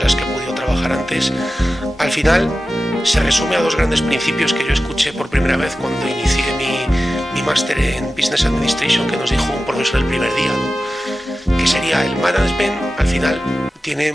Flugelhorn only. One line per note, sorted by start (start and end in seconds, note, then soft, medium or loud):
0.05 0.45 F4 medium
0.51 0.72 D#4 medium
0.71 2.04 C4 medium
2.24 2.50 A#3 medium
2.48 2.70 D#4 medium
2.69 2.96 G4 medium
2.95 3.17 F4 medium
3.16 3.22 D#4 medium
3.21 3.33 C#4 medium
3.32 3.60 D#4 medium
3.58 3.79 G#4 medium
3.79 5.09 G4 medium
5.35 5.57 C4 medium
5.62 5.83 D#4 medium
5.82 6.06 F4 medium
6.06 6.25 F4 medium
6.27 6.72 F4 medium
6.71 6.91 D#4 medium
6.90 8.22 C4 medium
8.44 8.67 A#3 medium
8.65 8.88 D#4 medium
8.86 9.13 G4 medium
9.12 9.34 F4 medium
9.32 9.56 D#4 medium
9.55 9.78 F4 medium
9.76 9.94 G4 medium
9.94 10.05 G#4 medium
10.03 10.10 G4 medium
10.09 11.27 G#4 medium
11.49 11.72 C4 medium
11.70 11.92 D#4 medium
11.94 12.16 F4 medium
12.16 12.36 F4 medium
12.37 12.82 F4 medium
12.80 12.99 D#4 medium
12.99 13.69 C4 medium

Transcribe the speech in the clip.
las que he podido trabajar antes, al final se resume a dos grandes principios que yo escuché por primera vez cuando inicié mi, mi máster en Business Administration, que nos dijo un profesor el primer día, ¿no? que sería el management, al final tiene